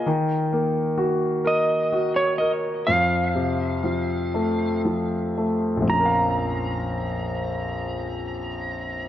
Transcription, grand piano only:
X:1
M:6/8
L:1/8
Q:3/8=40
K:Bbm
V:1 name="Grand piano"
E, B, G B G B | F,, C, F, =A, F, A, | [B,,,F,,F,DBf]6 |]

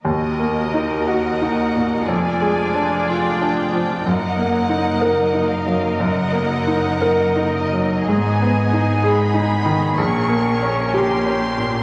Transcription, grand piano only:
X:1
M:4/4
L:1/8
Q:1/4=61
K:Ebm
V:1 name="Grand piano"
(3E,, B, E (3G E B,, (3F,, A, =D (3F D F, | (3G,, B, E (3B E G, (3G,, B, E (3B E G, | (3A,, C E (3A E E, (3B,,, B, D (3=G D B,, |]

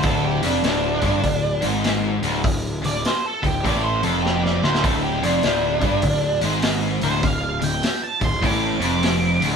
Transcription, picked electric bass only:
X:1
M:4/4
L:1/8
Q:"Swing" 1/4=100
K:Dm
V:1 name="Picked electric bass" clef=bass
D,,, F,,, D,,, G,,, D,,, ^G,,,2 D,,, | D,,, D,,, z D,,, A,,, F,,,2 D,,, | D,,, F,,, D,,, G,,, D,,, ^G,,,2 D,,, | D,,, D,,, z D,,, A,,, F,,,2 D,,, |]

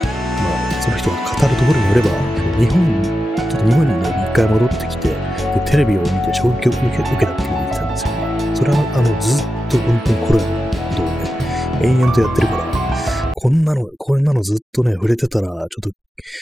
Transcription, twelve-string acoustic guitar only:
X:1
M:4/4
L:1/16
Q:1/4=90
K:A
V:1 name="Twelve-string acoustic guitar"
[B,,F,A,DF] [A,DF] [F,A,DF] [A,DF] [B,,F,A,DF]2 [F,A,DF]2 [A,,E,A,CE]2 [E,A,CE]2 [A,,E,A,CE]2 [E,A,CE] [A,CE] | [A,,E,A,CE]4 [A,,E,A,CE]2 [E,A,CE]2 [E,,B,,E,G,B,F] [E,G,B,F] [E,G,B,F] [E,G,B,F] [E,,B,,E,G,B,F]2 [F,A,CF] [F,A,CF] | [F,,C,F,A,CF]4 [F,,C,F,A,CF]2 [F,A,CF] [F,A,CF]2 [F,A,CF] [F,A,CF] [F,A,CF] [F,,C,F,A,CF]2 [F,A,CF] [F,A,CF] | [A,,E,A,CE]4 [A,,E,A,CE]2 [E,A,CE] [A,CE]2 [A,CE] [E,A,CE] [A,CE] [A,,E,A,CE]2 [E,A,CE] [A,CE] |
[E,,B,,F,G,B,E]4 [E,,B,,F,G,B,E]2 [F,G,B,E]3 [F,G,B,E] [F,G,B,E]2 [E,,B,,F,G,B,E]2 [F,G,B,E] [F,G,B,E] |]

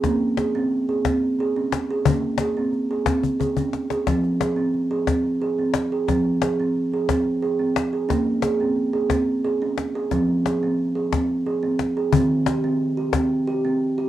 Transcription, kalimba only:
X:1
M:6/8
L:1/16
Q:3/8=60
K:Fm
V:1 name="Kalimba"
D2 A C2 A C2 A D2 A | D2 A C2 A C2 A D2 A | C2 A C2 A C2 A C2 A | C2 A C2 A C2 A C2 A |
D2 A C2 A C2 A D2 A | C2 A C2 A C2 A C2 A | C2 G C2 G C2 G C2 G |]
V:2 name="Kalimba" clef=bass
B,12 | B,12 | F,12 | F,12 |
B,12 | F,12 | E,12 |]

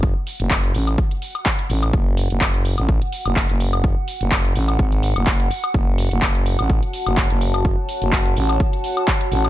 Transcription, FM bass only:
X:1
M:4/4
L:1/16
Q:"Swing 16ths" 1/4=126
K:F#m
V:1 name="FM bass" clef=bass
F,,, z2 F,,,3 A,,,2 z6 A,,,2 | F,,,3 F,,,4 A,,,2 z2 F,,,2 F,,,3- | F,,, z2 F,,,3 A,,,2 G,,,3 F,,, F,,,2 z2 | F,,,3 F,,,4 A,,,2 z2 F,,,2 F,,,3- |
F,,, z2 F,,,3 A,,,2 z6 A,,,2 |]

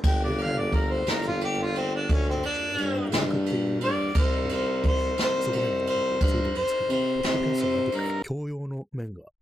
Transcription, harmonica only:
X:1
M:12/8
L:1/16
Q:3/8=58
K:Gm
V:1 name="Harmonica"
g d f d B c B F G F C D ^C =C D4 z4 d2 | c2 c2 c2 c2 c2 c2 c2 c2 c2 c2 c2 B2 |]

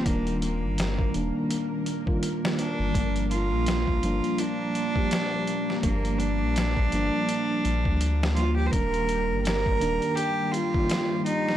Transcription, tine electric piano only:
X:1
M:4/4
L:1/16
Q:"Swing 16ths" 1/4=83
K:Gm
V:1 name="Tine electric piano" clef=bass
[E,G,B,D]6 [E,G,B,D]4- [E,G,B,D] [E,G,B,F]4- [E,G,B,F] | [F,G,B,D]6 [F,G,B,D]4- [F,G,B,D] [F,G,B,G]4- [F,G,B,G] | [F,G,B,D]6 [F,G,B,D]4- [F,G,B,D] z3 [F,G,B,F]2 | [E,G,B,D]6 [E,G,B,D]4- [E,G,B,D] [E,G,B,F]4- [E,G,B,F] |]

